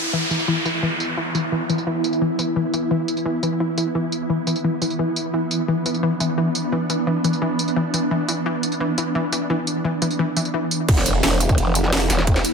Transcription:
Already playing: E3 B3 E4, downlifter
0.13 E3
0.31 E3, tambourine
0.39 tambourine
0.48 E3
0.65 E3, tambourine
0.83 E3
1.00 tambourine
1.17 E3
1.35 E3, tambourine
1.52 E3
1.69 E3, tambourine
1.78 tambourine
1.87 E3
2.04 tambourine
2.13 tambourine
2.22 E3
2.39 E3, tambourine
2.56 E3
2.74 E3, tambourine
2.91 E3
3.08 tambourine
3.17 tambourine
3.26 E3
3.43 E3, tambourine
3.60 E3
3.78 E3, tambourine
3.95 E3
4.12 tambourine
4.30 E3
4.47 E3, tambourine
4.56 tambourine
4.64 E3
4.82 E3, tambourine
4.90 tambourine
4.99 E3
5.16 tambourine
5.34 E3 D4
5.51 tambourine
5.68 E3
5.86 E3, tambourine
5.94 tambourine
6.03 E3
6.20 E3, tambourine
6.38 E3
6.55 tambourine
6.72 E3
6.90 E3, tambourine
7.07 E3
7.24 E3, tambourine
7.33 tambourine
7.42 E3
7.59 tambourine
7.68 tambourine
7.76 E3
7.94 E3, tambourine
8.11 E3
8.28 E3, tambourine
8.46 E3
8.63 tambourine
8.72 tambourine
8.80 E3
8.98 E3, tambourine
9.15 E3
9.32 E3, tambourine
9.50 E3
9.67 tambourine
9.85 E3
10.02 E3, tambourine
10.10 tambourine
10.19 E3
10.37 E3, tambourine
10.45 tambourine
10.54 E3
10.71 tambourine
10.89 E1 E3 B3 E4, kick, closed hi-hat, ride, crash, impact
10.97 snare
11.06 closed hi-hat, ride, tambourine
11.15 ride
11.23 E1, snare, closed hi-hat, ride
11.40 closed hi-hat, ride, tambourine
11.49 kick, tambourine
11.58 F1, closed hi-hat, ride
11.75 closed hi-hat, ride, tambourine
11.84 snare
11.93 snare, closed hi-hat, ride
12.01 ride
12.10 E1, snare, closed hi-hat, ride, tambourine
12.19 snare
12.27 kick, closed hi-hat, ride
12.36 snare, ride
12.45 snare, closed hi-hat, tambourine

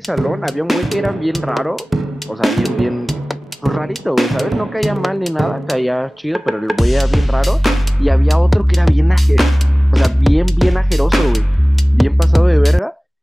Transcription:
Already playing: F#1
0.05 closed hi-hat
0.17 high bongo, high conga, low conga
0.48 closed hi-hat
0.70 F#1, snare
0.83 high conga, low conga
0.91 closed hi-hat, high bongo
1.05 low conga
1.35 closed hi-hat, high conga
1.49 high bongo
1.57 E1, kick
1.78 closed hi-hat
1.92 high bongo, high conga, low conga
2.00 F#1
2.22 closed hi-hat
2.44 snare
2.57 high conga, low conga
2.65 closed hi-hat, high bongo
2.79 low conga
3.09 closed hi-hat, high conga
3.31 F#1, kick
3.52 closed hi-hat
3.65 high bongo, high conga, low conga
3.96 closed hi-hat
4.18 F#1, snare
4.30 high conga, low conga
4.39 closed hi-hat, high bongo
4.52 low conga
4.83 closed hi-hat, high conga
4.96 high bongo
5.05 E1, kick
5.26 closed hi-hat
5.39 high bongo, high conga, low conga
5.48 A1
5.70 closed hi-hat
6.35 cross-stick
6.48 cross-stick
6.70 cross-stick
6.78 F#1, kick, crash
7.00 closed hi-hat
7.13 kick, snare
7.22 F#1
7.44 open hi-hat
7.66 snare, clap
7.87 closed hi-hat
8.09 C#2
8.31 closed hi-hat
8.53 kick
8.74 closed hi-hat
8.87 kick
9.18 open hi-hat
9.39 C#2, snare, clap
9.61 closed hi-hat
9.96 snare
10.05 kick, closed hi-hat
10.26 F#1, kick
10.48 closed hi-hat
10.61 kick, snare
10.70 F#1
10.92 open hi-hat
11.13 snare, clap
11.35 closed hi-hat
11.57 C#2
11.78 closed hi-hat
12.00 kick
12.22 closed hi-hat
12.35 kick, closed hi-hat
12.65 open hi-hat

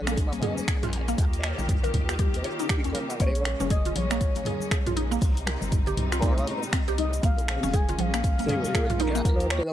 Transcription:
Already playing: A#1 G#3 A#3 C#4
0.07 A#3, finger snap, muted conga, cabasa
0.17 kick, closed hi-hat, cabasa
0.32 A#1 A#3, closed hi-hat, muted conga, high conga, cabasa
0.42 G#4, mid tom, open hi-hat, high conga, low conga
0.58 high conga, cabasa
0.68 G#4, finger snap, kick, closed hi-hat, cabasa
0.83 A#1 F4, closed hi-hat, mid tom, high conga, cabasa
0.93 open hi-hat, muted conga
1.08 A#3, closed hi-hat, cabasa
1.18 D#2 D#3 F4 G4, kick, closed hi-hat, muted conga, cabasa
1.33 closed hi-hat, cabasa
1.43 C#5, finger snap, open hi-hat, muted conga
1.58 A#1, high conga, low conga, cabasa
1.69 kick, closed hi-hat, mid tom, cabasa
1.83 A#4, closed hi-hat, muted conga, low conga, cabasa
1.94 D#2, kick, mid tom, open hi-hat, high conga
2.09 G4, finger snap, muted conga, cabasa
2.19 G4, kick, closed hi-hat, high conga, cabasa
2.34 D#2, closed hi-hat, muted conga, cabasa
2.44 C#5, open hi-hat
2.59 D#4, closed hi-hat, cabasa
2.69 G4, finger snap, kick, closed hi-hat, muted conga, cabasa
2.84 D#2 C#4, closed hi-hat, cabasa
2.94 A#4, open hi-hat, muted conga, high conga
3.10 closed hi-hat, cabasa
3.20 A#1 G#3 A#3 C#4 C#5, kick, closed hi-hat, muted conga, cabasa
3.35 closed hi-hat, cabasa
3.44 finger snap, open hi-hat, muted conga
3.60 F1 C#4, high conga, low conga, cabasa
3.70 G#4 D#5, kick, closed hi-hat, cabasa
3.85 F4, closed hi-hat, muted conga, low conga, cabasa
3.96 A#1 F3 C#5, open hi-hat, high conga
4.10 A#3, finger snap, muted conga, cabasa
4.21 kick, closed hi-hat, cabasa
4.35 A#1 A#3, closed hi-hat, muted conga, high conga, cabasa
4.45 G#4, mid tom, open hi-hat, high conga, low conga
4.60 high conga, cabasa
4.71 G#4, finger snap, kick, closed hi-hat, muted conga, cabasa
4.86 A#1 F4, closed hi-hat, mid tom, high conga, cabasa
4.96 D#4, open hi-hat, muted conga
5.11 A#3, closed hi-hat, cabasa
5.21 C2 C3 G3 C4 D#4, kick, closed hi-hat, muted conga, cabasa
5.37 closed hi-hat, cabasa
5.46 A#4, finger snap, open hi-hat, muted conga
5.61 G1, high conga, low conga, cabasa
5.72 kick, closed hi-hat, mid tom, cabasa
5.86 G4, closed hi-hat, muted conga, low conga, cabasa
5.97 C2, mid tom, open hi-hat, high conga
6.12 F4, finger snap, muted conga, cabasa
6.22 D#4, kick, closed hi-hat, high conga, cabasa
6.37 C2, closed hi-hat, muted conga, cabasa
6.47 open hi-hat
6.63 cabasa
6.73 C4, finger snap, kick, closed hi-hat, muted conga, cabasa
6.87 C2 G4, closed hi-hat, cabasa
6.98 D#4 D#5, open hi-hat, muted conga, high conga
7.13 closed hi-hat, cabasa
7.23 A#1 G#3 A#3 C#4 F5, kick, closed hi-hat, muted conga, cabasa
7.38 closed hi-hat, cabasa
7.48 finger snap, open hi-hat, muted conga
7.63 F1 C#4, high conga, low conga, cabasa
7.73 G#4 G#5, kick, closed hi-hat, cabasa
7.89 F4, closed hi-hat, muted conga, low conga, cabasa
7.93 G#5
7.98 A#1 F3 F5, open hi-hat, high conga
8.14 A#3, finger snap, muted conga, cabasa
8.24 kick, closed hi-hat, cabasa
8.38 A#1 A#3, closed hi-hat, muted conga, high conga, cabasa
8.48 G#4, mid tom, open hi-hat, high conga, low conga
8.64 high conga, cabasa
8.74 G#4, finger snap, kick, closed hi-hat, muted conga, cabasa
8.89 A#1 F4, closed hi-hat, mid tom, high conga, cabasa
9.00 D#4 A#4, open hi-hat, muted conga
9.15 A#3, closed hi-hat, cabasa
9.25 D#2 D#3 F4 G4, kick, closed hi-hat, muted conga, cabasa
9.40 closed hi-hat, cabasa
9.50 C#5, finger snap, open hi-hat, muted conga

